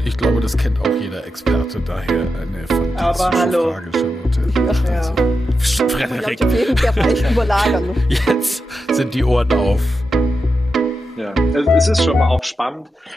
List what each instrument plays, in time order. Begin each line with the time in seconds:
Already playing: fm bass B1
0.23 fm bass A#1, synth pluck B3 D#4 G#4 A#4
0.54 fm bass B1
0.84 synth pluck B3 D#4 G#4 B4
1.46 fm bass A#1, synth pluck B3 D#4 G#4 B4
1.78 fm bass E1
2.08 synth pluck B3 E4 G#4 B4
2.24 fm bass E1
2.70 fm bass F#1, synth pluck B3 E4 G#4 B4
3.01 fm bass E1
3.32 synth pluck B3 E4 G#4 B4
3.94 synth pluck B3 E4 G#4 B4
4.25 fm bass B1
4.56 synth pluck B3 D#4 F#4 B4
4.71 fm bass B1
5.17 fm bass A#1, synth pluck B3 D#4 F#4 B4
5.49 fm bass B1
5.79 synth pluck B3 D#4 F#4 B4
6.41 fm bass A#1, synth pluck B3 D#4 F#4 C#5
6.73 fm bass B1
7.03 synth pluck B3 D#4 G#4 B4
7.19 fm bass B1
7.65 fm bass C#2, synth pluck B3 D#4 G#4 A#4
7.96 fm bass B1
8.27 synth pluck B3 D#4 G#4 B4
8.89 synth pluck B3 D#4 G#4 C#5
9.20 fm bass B1
9.50 synth pluck B3 D#4 G#4 B4
9.66 fm bass B1
10.12 fm bass A#1, synth pluck B3 D#4 G#4 B4
10.44 fm bass B1
10.74 synth pluck B3 D#4 G#4 B4
11.36 fm bass A#1, synth pluck B3 D#4 G#4 B4
11.67 fm bass E2, flute E5
11.98 synth pluck B3 E4 G#4 B4
12.14 fm bass D#2, flute F#5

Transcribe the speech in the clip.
Ich glaube, das kennt auch jeder Experte. Daher eine fantastische Frage, Charlotte. Ja. Also, ja. Frederik. auf jeden Bereich überlagern. Jetzt sind die Ohren auf. Ja, es ist schon mal auch spannend,